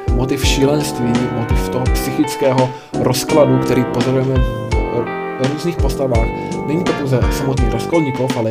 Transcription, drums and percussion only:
0.08 kick medium
0.08 closed hi-hat soft
0.44 kick loud
0.44 closed hi-hat medium
0.80 closed hi-hat medium
1.15 cross-stick loud
1.15 snare loud
1.15 closed hi-hat medium
1.50 kick medium
1.86 kick medium
1.86 closed hi-hat medium
2.43 snare soft
2.58 cross-stick medium
2.58 snare loud
2.58 closed hi-hat medium
2.94 closed hi-hat soft
3.30 closed hi-hat loud
3.66 closed hi-hat soft
4.01 cross-stick loud
4.01 snare loud
4.01 closed hi-hat medium
4.21 snare soft
4.36 kick medium
4.71 kick medium
4.71 closed hi-hat medium
5.44 cross-stick medium
5.44 snare loud
5.44 closed hi-hat medium
5.79 kick medium
5.79 closed hi-hat soft
6.15 kick loud
6.15 closed hi-hat loud
6.52 closed hi-hat medium
6.52 shaker medium
6.86 cross-stick loud
6.86 snare loud
6.86 closed hi-hat medium
7.22 kick medium
7.22 shaker medium
7.57 kick medium
7.57 closed hi-hat medium
7.94 shaker medium
8.15 snare soft
8.30 cross-stick medium
8.30 snare loud
8.30 closed hi-hat medium

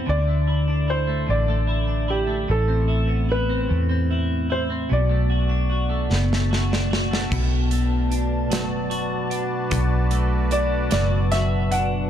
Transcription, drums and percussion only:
6.13 snare soft
6.33 snare soft
6.53 snare medium
6.73 snare medium
6.93 snare medium
7.13 snare medium
7.32 kick medium
7.32 crash medium
7.71 closed hi-hat soft
8.12 closed hi-hat soft
8.52 snare medium
8.52 closed hi-hat medium
8.91 closed hi-hat soft
9.31 closed hi-hat soft
9.71 kick medium
9.71 closed hi-hat medium
10.11 closed hi-hat soft
10.51 closed hi-hat soft
10.91 snare medium
10.91 closed hi-hat medium
11.32 snare soft
11.32 closed hi-hat soft
11.72 closed hi-hat soft

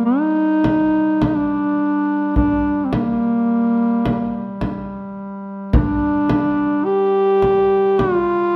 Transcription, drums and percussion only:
0.64 frame drum soft
1.22 frame drum soft
2.36 frame drum soft
2.93 frame drum soft
4.06 frame drum soft
4.61 frame drum soft
5.73 frame drum medium
6.29 frame drum soft
7.42 frame drum soft
7.99 frame drum soft

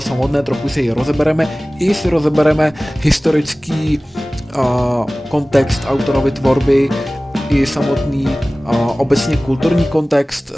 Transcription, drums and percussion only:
0.06 snare loud
0.06 closed hi-hat medium
0.23 kick loud
0.23 closed hi-hat medium
0.52 snare medium
0.52 closed hi-hat medium
0.68 kick medium
0.68 closed hi-hat medium
0.98 kick medium
0.98 snare loud
0.98 closed hi-hat medium
1.14 kick loud
1.14 closed hi-hat medium
1.43 snare loud
1.43 closed hi-hat medium
1.59 closed hi-hat medium
1.88 snare loud
1.88 closed hi-hat medium
2.05 kick loud
2.05 closed hi-hat medium
2.34 snare medium
2.34 closed hi-hat medium
2.50 kick medium
2.50 closed hi-hat medium
2.80 kick medium
2.80 snare loud
2.80 closed hi-hat medium
2.96 kick loud
2.96 closed hi-hat medium
3.25 snare loud
3.25 closed hi-hat medium
3.42 closed hi-hat medium
3.71 snare loud
3.71 closed hi-hat medium
3.87 kick medium
3.87 closed hi-hat medium
4.17 snare medium
4.17 closed hi-hat medium
4.33 kick medium
4.33 closed hi-hat medium
4.63 kick medium
4.63 snare loud
4.63 closed hi-hat medium
4.78 kick medium
4.78 closed hi-hat medium
5.08 snare loud
5.08 closed hi-hat medium
5.25 snare soft
5.54 mid tom medium
5.62 floor tom medium
5.69 kick loud
5.69 crash loud
5.99 snare loud
5.99 closed hi-hat medium
6.15 kick medium
6.15 closed hi-hat loud
6.45 kick medium
6.45 snare loud
6.45 closed hi-hat medium
6.61 kick loud
6.61 closed hi-hat loud
6.91 snare loud
6.91 closed hi-hat medium
7.06 closed hi-hat loud
7.35 snare loud
7.35 closed hi-hat medium
7.51 kick loud
7.51 closed hi-hat loud
7.81 snare loud
7.81 closed hi-hat medium
7.97 kick medium
7.97 closed hi-hat loud
8.26 kick medium
8.26 snare loud
8.26 closed hi-hat medium
8.42 kick loud
8.42 closed hi-hat loud
8.72 snare loud
8.72 closed hi-hat medium
8.88 closed hi-hat medium
9.17 snare loud
9.17 closed hi-hat medium
9.33 kick loud
9.33 closed hi-hat loud
9.62 snare loud
9.62 closed hi-hat medium
9.78 kick medium
9.78 closed hi-hat loud

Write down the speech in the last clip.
samotné, trochu si ji rozebereme, i si rozebereme historický uh, kontext autorovy tvorby, i samotný uh, obecně kulturní kontext,